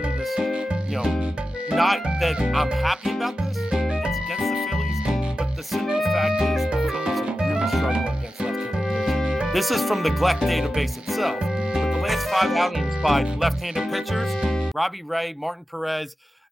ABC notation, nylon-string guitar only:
X:1
M:4/4
L:1/8
Q:1/4=179
K:Cm
V:1 name="Nylon-string guitar"
z2 [CEG] z3 [CEG] z | z2 [=B,DG] z3 [B,DG] z | z2 [CEG] z3 [CEG] z | z2 [=B,DG] z3 [B,DG] z |
z2 [CEG] z3 [CEG] z | z2 [CEF] z3 [CEG] z | z2 [CEG] z3 [CEG] z | z2 [=B,DG] z2 f [B,DGd] c |
z2 [CEG] z3 [CEG] z | z2 [=B,DG] z3 [B,DG] z | z2 [CEG] z3 [CEG] z |]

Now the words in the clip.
you this, you know, not that I'm happy about this. It's against the Phillies, but the simple fact is the Phillies are really struggling against left-handed pitching. This is from the Gleck database itself, but the last five outings by left-handed pitchers, Robbie Ray, Martin Perez,